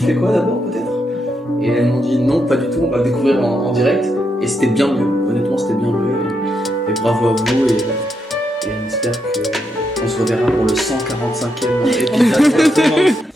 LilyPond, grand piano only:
\new Staff \with { instrumentName = "Grand piano" } { \time 4/4 \key b \minor \tempo 4 = 145 b'8 a'8 a'4 b'4 cis''8 r8 | d''4. cis''8. b'8 cis''16 b'8 a'8 | g'8 fis'8 fis'4 g'4 a'8 r8 | b'4. a'8. g'8 a'16 a'4 |
b'8 a'8 a'4 b'4 cis''8 r8 | d''4. cis''8. b'8 cis''16 b'8 a'8 | g'8 fis'8 fis'4 g'4 a'8 r8 | b'4. a'8. g'8 a'16 r4 | }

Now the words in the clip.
fait quoi d'abord, peut-être? Et elles m'ont dit non, pas du tout, on va le découvrir en direct. Et c'était bien mieux. Honnêtement, c'était bien mieux. Et, et bravo à vous. Et, euh, et on espère que qu'on se reverra pour le 145e épisode.